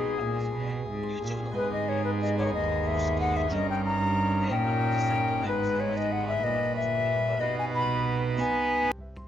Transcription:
Already playing: B2 G#3 B3 D#4 G#4
0.21 A#2
0.55 B2
0.89 G#2
1.22 A#2
1.50 G#3 B3 D#4
1.55 G#2 G#4 B4
1.72 D#5
1.89 C#5
2.05 B4
2.22 D#5
2.39 C#5
2.54 D#2 D#5
2.87 E5
3.20 F#5
3.36 E5
3.49 C#4 D#4 A#4
3.53 G2 D#5
3.70 G5
3.85 A#5
4.51 A#2 G5
5.42 G#3 B3 D#4
5.46 G#2 B4
5.80 C#5
5.97 D#5
6.12 F#5
6.28 E5
6.44 A#2 D#5
6.76 E5
7.38 B2 B3 D#4 B4 D#5
7.42 B2
7.59 G#5
7.75 B5
8.39 B3 G#5

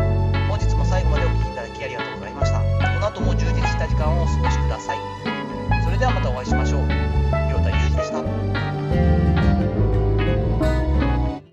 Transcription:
Already playing: F#1 A3 E4 F#4 A4 C#5 E5 A5
0.34 C#4 E4 A4
0.62 G#1
0.78 A1
1.04 B1
1.16 A1 C#4 E4 A4
1.41 muted clean electric guitar stroke
1.99 C#4 E4 A4
2.23 muted clean electric guitar stroke
2.39 F#1 C#5 E5 C#6
2.80 C#4 E4 A4 F#5
3.05 muted clean electric guitar stroke
3.20 A1 G#3 A3 C#4 B4 B5
3.25 B4
3.62 B3 C#4 G#4 G#5
3.90 B1
4.05 C#2
4.29 D2
4.44 C#2 B3 C#4 G#4 A5
4.69 muted clean electric guitar stroke
4.89 A5
5.25 G#3 A3 B3 C#4 G#4 B4
5.32 C#4
5.50 muted clean electric guitar stroke
5.69 A1 G#5
6.08 B3 C#4 G#4
6.47 D2 A3 D4 F#4 A5
6.51 A4 C5 F#5
6.59 C#5
6.90 C#4 F#4 A4
7.15 C#2
7.32 D2 E5
7.57 E2
7.72 D2 C#4 F#4 A4
7.97 D#5, muted clean electric guitar stroke
8.11 A#3 D#4 G4 G5
8.16 C5
8.23 C#5
8.55 C#4 G4 A#4
8.79 muted clean electric guitar stroke
8.96 D#2
9.37 C#4 G4 A#4
9.61 muted clean electric guitar stroke
9.75 G#3 D#4 F#4 B4 F#5
9.79 G#1 B4
10.19 B3 F#4 G#4
10.45 A1
10.61 B1 D#4
10.86 C#2
11.00 B1 B3 C#4 F#4 G#4
11.26 muted clean electric guitar stroke

